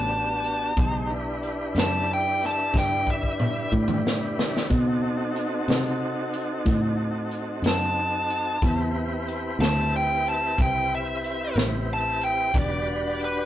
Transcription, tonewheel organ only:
0.00 0.73 B3 medium
0.00 0.73 D4 medium
0.00 0.73 F#4 medium
0.00 0.74 G4 medium
0.77 1.11 G#3 medium
0.77 1.10 D#4 medium
0.77 1.10 G4 medium
0.77 1.11 C5 medium
1.10 4.67 D4 medium
1.10 4.67 E4 medium
1.10 4.67 G4 medium
1.10 4.66 B4 medium
4.69 8.58 C4 medium
4.69 8.59 D#4 medium
4.69 8.58 F#4 medium
4.69 8.59 A4 medium
8.64 12.52 C4 medium
8.64 12.52 E4 medium
8.64 12.52 G4 medium
8.64 12.52 B4 medium
12.54 13.46 D4 medium
12.54 13.46 F#4 medium
12.54 13.46 G4 medium
12.54 13.46 B4 medium

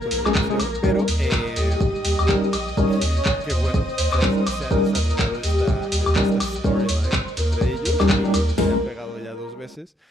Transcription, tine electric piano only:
0.26 0.46 G#3 medium
0.26 0.46 C#4 medium
0.26 0.46 F4 medium
0.26 0.46 G#4 medium
0.50 0.57 G#3 medium
0.50 0.58 C#4 medium
0.50 0.58 F4 medium
0.50 0.58 G#4 medium
0.84 1.01 G3 medium
0.84 1.01 C#4 medium
0.84 1.01 D#4 medium
0.84 1.01 A#4 loud
2.29 2.46 G3 loud
2.29 2.46 C#4 medium
2.29 2.46 D#4 medium
2.29 2.46 A#4 loud
2.77 2.94 G3 loud
2.77 2.94 C#4 medium
2.77 2.94 D#4 medium
2.77 2.94 A#4 loud
4.22 4.39 G3 loud
4.22 4.39 C#4 medium
4.22 4.39 D#4 medium
4.22 4.39 A#4 loud
4.71 4.88 G3 medium
4.71 4.88 C#4 medium
4.71 4.88 D#4 medium
4.71 4.88 A#4 loud
6.16 6.33 G3 loud
6.16 6.33 C#4 medium
6.16 6.33 D#4 medium
6.16 6.33 A#4 loud
6.64 6.81 G3 medium
6.64 6.81 C#4 medium
6.64 6.81 D#4 medium
6.64 6.81 A#4 loud
8.00 8.21 G3 medium
8.00 8.21 C#4 medium
8.00 8.21 D#4 medium
8.00 8.21 G4 medium
8.24 8.32 G3 medium
8.24 8.32 C#4 medium
8.24 8.32 D#4 medium
8.24 8.32 G4 medium
8.58 8.77 G#3 medium
8.58 8.77 C#4 medium
8.58 8.77 F4 medium
8.58 8.77 A#4 loud

